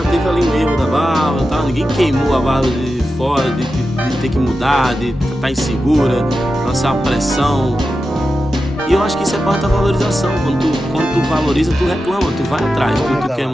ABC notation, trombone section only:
X:1
M:4/4
L:1/8
Q:"Swing" 1/4=163
K:Bb
V:1 name="Trombone section"
[F,B,DG]2 [A,B,DF]2 [F,A,B,D]2 [F,A,B,C]2 | [D,F,_A,B,] [F,A,B,D] [D,F,A,C] [D,F,A,B,]3 z2 | z8 | z8 |
[G,DFc]2 [G,DFB]2 [F,CDG]2 [G,CDF]2 | [_G,_A,_CE] [E,A,C_G] [G,B,_DF] [F,A,CE]3 z2 | [E,B,DG]2 [B,DEF]2 [E,G,B,D] [D,G,B,E] [E,G,B,D]2 | [C,E,F,A,]6 z2 |
[K:F] z8 |]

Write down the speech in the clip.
ah, teve ali um erro da Bárbara e tal. Ninguém queimou a Bárbara de fora, de, de, de ter que mudar, de estar tá insegura, lançar uma pressão. E eu acho que isso é parte da valorização. Quando tu, quando tu valoriza, tu reclama, tu vai atrás, tu, vamos tu quer reclamar,